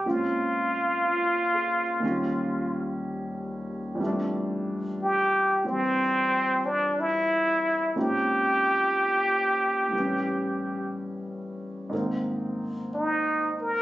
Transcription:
0.06 grand piano A#2 F3 G#3 C4 C#4, muted trumpet F4
1.05 grand piano F4
1.54 grand piano G#4
2.00 grand piano D#2 D#3 F3
2.04 grand piano G3 C#4
3.95 grand piano F2 E3
4.00 grand piano G3 A3
4.06 grand piano D4
5.02 muted trumpet G4
5.64 grand piano E3 G3 C4, muted trumpet C4
6.66 muted trumpet D4
7.00 muted trumpet E4
7.96 grand piano A#2 F3 G#3 C4 C#4 D#4, muted trumpet G4
9.88 grand piano A2 E3
9.93 grand piano G3 B3
9.99 grand piano C#4
11.89 grand piano G#2 D#3
11.94 grand piano A#3 C4
12.94 muted trumpet D#4
13.62 muted trumpet A#4

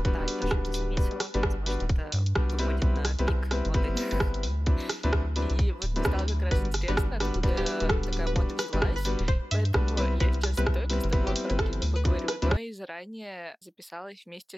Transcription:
Already playing: sub bass D1
0.05 grand piano G3 B3 D4 F#4 B4, kick, closed hi-hat
0.19 sub bass D1
0.28 open hi-hat
0.42 sub bass D1, grand piano G3 B3 D4 F#4 B4, closed hi-hat
0.51 kick, cross-stick
0.65 closed hi-hat
0.74 open hi-hat
0.97 grand piano G3 B3 D4 F#4 B4, kick, closed hi-hat
1.11 closed hi-hat
1.20 cross-stick, open hi-hat
1.34 sub bass G1, grand piano G3 B3 D4 F#4 B4, closed hi-hat
1.43 kick, cross-stick
1.66 grand piano G3 B3 D4 F#4 B4, open hi-hat
1.80 sub bass D1, closed hi-hat
1.89 kick, closed hi-hat
2.12 sub bass G2, open hi-hat
2.26 closed hi-hat
2.35 sub bass C2, grand piano G3 B3 D4 F#4 B4, kick, cross-stick
2.50 closed hi-hat
2.59 grand piano G3 B3 C4 E4 B4, open hi-hat
2.82 sub bass C2, grand piano G3 B3 C4 E4 B4, kick, closed hi-hat
2.96 closed hi-hat
3.05 cross-stick, open hi-hat
3.19 sub bass C2, grand piano G3 B3 C4 E4 B4, closed hi-hat
3.28 kick, cross-stick
3.51 grand piano G3 B3 C4 E4 B4, cross-stick, open hi-hat
3.65 sub bass G1, closed hi-hat
3.74 grand piano G3 B3 C4 E4 B4, kick, closed hi-hat
3.88 sub bass G1
3.97 open hi-hat
4.11 sub bass G1, grand piano G3 B3 C4 E4 B4, closed hi-hat
4.20 kick, cross-stick
4.34 closed hi-hat
4.43 sub bass D2, open hi-hat
4.66 grand piano F#3 C4 D4 E4 B4, kick, closed hi-hat
4.80 closed hi-hat
4.89 cross-stick, open hi-hat
5.03 sub bass D2, grand piano F#3 C4 D4 E4 B4, closed hi-hat
5.13 kick, cross-stick
5.36 grand piano F#3 C4 D4 E4 B4, open hi-hat
5.50 sub bass C2, closed hi-hat
5.59 kick, closed hi-hat
5.82 sub bass D1, open hi-hat
5.96 grand piano F#3 C4 D4 E4 B4, closed hi-hat
6.05 sub bass D2, grand piano F#3 C4 D4 E4 B4, kick, cross-stick
6.19 closed hi-hat
6.28 open hi-hat
6.51 sub bass G1, grand piano G3 B3 D4 F#4 B4, synth pluck B4, kick, closed hi-hat
6.65 closed hi-hat
6.74 cross-stick, open hi-hat
6.88 sub bass G1, grand piano G3 B3 D4 F#4 B4, synth pluck B4, closed hi-hat
6.97 kick, cross-stick
7.20 grand piano G3 B3 D4 F#4 B4, cross-stick, open hi-hat
7.34 sub bass D1, closed hi-hat
7.43 grand piano G3 B3 D4 F#4 B4, kick, closed hi-hat
7.57 sub bass D1, synth pluck G4
7.66 open hi-hat
7.80 sub bass D1, grand piano G3 B3 D4 F#4 B4, closed hi-hat
7.89 synth pluck A4, kick, cross-stick
8.03 closed hi-hat
8.13 open hi-hat
8.27 synth pluck B4
8.36 grand piano G3 B3 D4 F#4 B4, kick, closed hi-hat
8.50 closed hi-hat
8.59 synth pluck B4, cross-stick, open hi-hat
8.73 sub bass G1, grand piano G3 B3 D4 F#4 B4, closed hi-hat
8.82 kick, cross-stick
8.96 synth pluck B4
9.05 grand piano G3 B3 D4 F#4 B4, open hi-hat
9.19 sub bass D1, closed hi-hat
9.28 synth pluck C5, kick, closed hi-hat
9.51 sub bass G2, synth pluck E5, open hi-hat
9.65 closed hi-hat
9.74 sub bass C2, grand piano G3 B3 D4 F#4 B4, kick, cross-stick
9.88 closed hi-hat
9.97 grand piano G3 B3 C4 E4 B4, open hi-hat
10.20 sub bass C2, grand piano G3 B3 C4 E4 B4, synth pluck B4, kick, closed hi-hat
10.34 closed hi-hat
10.43 cross-stick, open hi-hat
10.57 sub bass C2, grand piano G3 B3 C4 E4 B4, synth pluck B4, closed hi-hat
10.67 kick, cross-stick
10.90 grand piano G3 B3 C4 E4 B4, open hi-hat
11.04 sub bass G1, closed hi-hat
11.13 grand piano G3 B3 C4 E4 B4, kick, closed hi-hat
11.27 sub bass G1, synth pluck G4
11.36 open hi-hat
11.50 sub bass G1, grand piano G3 B3 C4 E4 B4, closed hi-hat
11.59 synth pluck A4, kick, cross-stick
11.73 closed hi-hat
11.82 sub bass D2, open hi-hat
11.96 synth pluck B4
12.05 grand piano F#3 C4 D4 E4 B4, kick, closed hi-hat
12.19 closed hi-hat
12.28 synth pluck B4, cross-stick, open hi-hat
12.42 sub bass D2, grand piano F#3 C4 D4 E4 B4, closed hi-hat
12.51 kick, cross-stick

